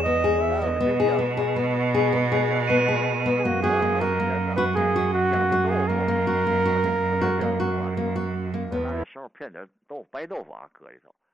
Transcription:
0.00 0.81 E2 medium
0.00 0.42 D#5 medium
0.00 0.88 E7 medium
0.06 0.22 B3 medium
0.24 0.56 G#4 medium
0.41 0.61 E5 medium
0.60 0.78 B3 medium
0.60 1.17 D#5 medium
0.80 3.46 B2 medium
0.80 0.97 B3 medium
1.00 1.16 G#4 medium
1.19 1.35 B3 medium
1.37 1.53 G#4 medium
1.56 1.88 B3 medium
1.94 2.10 G#4 medium
2.13 2.29 B3 medium
2.32 2.64 G#4 medium
2.67 2.86 B3 medium
2.67 3.59 D#7 medium
2.88 3.21 G#4 medium
3.26 3.42 B3 medium
3.39 3.45 G#4 medium
3.44 8.69 F#2 medium
3.44 3.61 A#3 medium
3.44 3.62 F#4 medium
3.63 3.80 F#4 medium
3.63 4.02 G#4 medium
3.82 3.98 A#3 medium
4.01 4.17 F#4 medium
4.01 4.56 A#4 medium
4.20 4.52 A#3 medium
4.56 4.74 F#4 medium
4.56 4.65 B4 medium
4.75 4.93 A#3 medium
4.75 5.11 G#4 medium
4.96 5.28 F#4 medium
5.13 5.71 F#4 medium
5.33 5.49 A#3 medium
5.52 5.84 F#4 medium
5.70 5.90 G#4 medium
5.88 6.06 A#3 medium
5.88 8.34 A#4 medium
6.08 6.25 A#3 medium
6.27 6.43 F#4 medium
6.47 6.63 A#3 medium
6.65 6.82 F#4 medium
6.84 7.16 A#3 medium
7.21 7.38 F#4 medium
7.41 7.57 A#3 medium
7.60 7.92 F#4 medium
7.97 8.13 A#3 medium
8.16 8.48 F#4 medium
8.54 8.70 A#3 medium
8.72 9.04 E2 medium
8.72 9.04 B3 medium
8.91 9.04 E4 medium

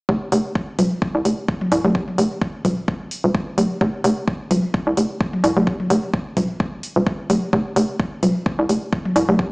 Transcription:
0.09 0.18 F1 loud
0.09 kick loud
0.32 0.41 F1 loud
0.32 open hi-hat medium
0.55 kick loud
0.79 0.88 D#1 medium
0.79 open hi-hat medium
0.79 high tom medium
1.02 kick loud
1.15 1.22 C2 medium
1.25 1.34 F1 medium
1.25 open hi-hat medium
1.48 kick loud
1.61 high tom medium
1.72 1.81 C2 medium
1.72 mid tom medium
1.72 open hi-hat medium
1.84 2.13 F1 medium
1.84 high tom medium
1.95 kick loud
2.08 high tom soft
2.18 2.27 F1 medium
2.18 open hi-hat medium
2.42 kick loud
2.65 3.02 D#1 medium
2.65 kick medium
2.65 open hi-hat loud
2.65 high tom medium
2.88 kick loud
3.01 3.08 C2 medium
3.11 open hi-hat medium
3.24 3.31 D#1 medium
3.35 kick loud
3.58 3.67 F1 medium
3.58 open hi-hat medium
3.58 high tom medium
3.81 3.90 F1 loud
3.81 kick loud
4.04 4.13 F1 loud
4.04 open hi-hat medium
4.28 kick loud
4.51 4.60 D#1 medium
4.51 open hi-hat medium
4.51 high tom medium
4.74 kick loud
4.87 4.94 C2 medium
4.97 5.06 F1 medium
4.97 open hi-hat medium
5.21 kick loud
5.33 high tom medium
5.44 5.53 C2 medium
5.44 mid tom medium
5.44 open hi-hat medium
5.57 5.85 F1 medium
5.57 high tom medium
5.67 kick loud
5.80 high tom medium
5.90 5.99 F1 loud
5.90 open hi-hat medium
6.14 kick loud
6.37 6.74 D#1 medium
6.37 kick medium
6.37 mid tom medium
6.37 open hi-hat medium
6.37 high tom medium
6.60 kick loud
6.73 6.80 C2 loud
6.83 open hi-hat medium
6.96 7.03 D#1 medium
7.07 kick loud
7.30 7.39 F1 medium
7.30 open hi-hat medium
7.30 high tom medium
7.53 7.62 F1 medium
7.53 kick loud
7.76 7.85 F1 loud
7.76 open hi-hat medium
8.00 kick loud
8.23 8.32 D#1 medium
8.23 open hi-hat medium
8.23 high tom medium
8.46 kick loud
8.59 8.66 C2 medium
8.69 8.78 F1 medium
8.69 open hi-hat medium
8.93 kick loud
9.05 high tom medium
9.16 9.25 C2 medium
9.16 mid tom medium
9.16 open hi-hat medium
9.29 9.52 F1 medium
9.29 high tom medium
9.39 kick loud

